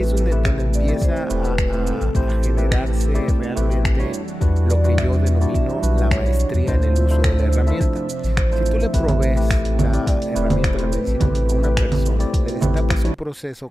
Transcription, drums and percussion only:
0.03 cabasa
0.17 cabasa
0.32 cabasa
0.45 finger snap, kick, cabasa
0.60 cabasa
0.73 cabasa
0.88 cabasa
1.02 kick, cabasa
1.16 cabasa
1.30 cabasa
1.45 cabasa
1.58 finger snap, kick, cabasa
1.73 cabasa
1.87 cabasa
2.01 cabasa
2.15 kick, cabasa
2.29 cabasa
2.43 cabasa
2.58 cabasa
2.71 finger snap, kick, cabasa
2.86 cabasa
3.00 cabasa
3.15 cabasa
3.28 kick, cabasa
3.43 cabasa
3.57 cabasa
3.71 cabasa
3.85 finger snap, kick, cabasa
4.00 cabasa
4.13 cabasa
4.28 cabasa
4.41 kick, cabasa
4.56 cabasa
4.70 cabasa
4.85 cabasa
4.98 finger snap, kick, cabasa
5.13 cabasa
5.26 cabasa
5.41 cabasa
5.54 kick, cabasa
5.70 cabasa
5.83 cabasa
5.98 cabasa
6.11 finger snap, kick, cabasa
6.26 cabasa
6.39 cabasa
6.54 cabasa
6.67 kick, cabasa
6.82 cabasa
6.96 cabasa
7.10 cabasa
7.24 finger snap, kick, cabasa
7.39 cabasa
7.53 cabasa
7.67 cabasa
7.81 kick, cabasa
7.96 cabasa
8.09 cabasa
8.24 cabasa
8.37 finger snap, kick, cabasa
8.52 cabasa
8.66 cabasa
8.80 cabasa
8.94 kick, open hi-hat, cabasa
9.08 open hi-hat, low conga, cabasa
9.22 cabasa
9.37 cabasa
9.50 finger snap, kick, open hi-hat, cabasa
9.65 open hi-hat, cabasa
9.79 low conga, cabasa
9.93 open hi-hat, cabasa
10.07 kick, open hi-hat, cabasa
10.22 open hi-hat, cabasa
10.36 cabasa
10.50 open hi-hat, low conga, cabasa
10.64 finger snap, kick, open hi-hat, cabasa
10.79 open hi-hat, cabasa
10.92 cabasa
11.07 cabasa
11.20 kick, open hi-hat, low conga, cabasa
11.35 open hi-hat, cabasa
11.49 cabasa
11.63 cabasa
11.77 finger snap, kick, open hi-hat, cabasa
11.92 open hi-hat, low conga, cabasa
12.06 cabasa
12.20 open hi-hat, cabasa
12.34 kick, open hi-hat, cabasa
12.48 open hi-hat, cabasa
12.62 low conga, cabasa
12.77 open hi-hat, cabasa
12.90 finger snap, kick, open hi-hat, cabasa
13.05 open hi-hat, cabasa

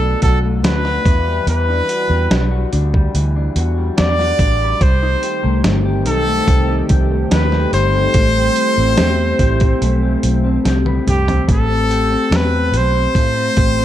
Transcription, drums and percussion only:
0.22 kick, closed hi-hat
0.64 snare, closed hi-hat
0.85 snare
1.06 kick, closed hi-hat
1.47 closed hi-hat
1.89 closed hi-hat
2.31 snare, closed hi-hat
2.73 closed hi-hat
2.94 kick
3.15 closed hi-hat
3.56 closed hi-hat
3.98 snare, closed hi-hat
4.19 snare
4.39 kick, closed hi-hat
4.81 kick, closed hi-hat
5.23 closed hi-hat
5.64 snare, closed hi-hat
6.06 closed hi-hat
6.48 kick, closed hi-hat
6.89 kick, closed hi-hat
7.31 snare, closed hi-hat
7.52 snare
7.73 closed hi-hat
8.14 kick, closed hi-hat
8.56 closed hi-hat
8.98 snare, closed hi-hat
9.39 kick, closed hi-hat
9.60 kick, closed hi-hat
9.82 closed hi-hat
10.23 closed hi-hat
10.65 snare, closed hi-hat
10.86 high tom
11.08 closed hi-hat, mid tom
11.28 closed hi-hat, floor tom
11.49 kick, closed hi-hat
11.91 closed hi-hat
12.32 snare, closed hi-hat
12.74 closed hi-hat
13.15 kick, closed hi-hat
13.57 kick, closed hi-hat

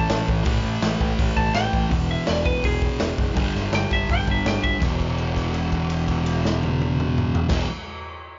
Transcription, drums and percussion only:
0.10 snare, open hi-hat
0.28 kick
0.45 kick, open hi-hat
0.82 snare, open hi-hat
1.01 kick
1.19 kick, open hi-hat
1.37 kick
1.55 snare, open hi-hat
1.73 kick
1.91 kick, open hi-hat
2.27 snare, open hi-hat
2.46 kick
2.64 kick, open hi-hat
2.82 kick
3.00 snare, open hi-hat
3.18 kick
3.37 kick, open hi-hat
3.55 snare
3.73 snare, open hi-hat
3.91 kick
4.10 kick, open hi-hat
4.19 snare
4.28 kick
4.46 snare, open hi-hat
4.64 kick
4.82 kick, crash
5.00 kick, crash
5.18 crash
5.36 kick, crash
5.54 crash
5.72 kick, crash
5.90 crash
6.08 kick, crash
6.26 crash
6.45 snare
6.63 high tom
6.82 high tom
7.00 mid tom
7.18 mid tom
7.35 floor tom
7.49 kick, snare, crash

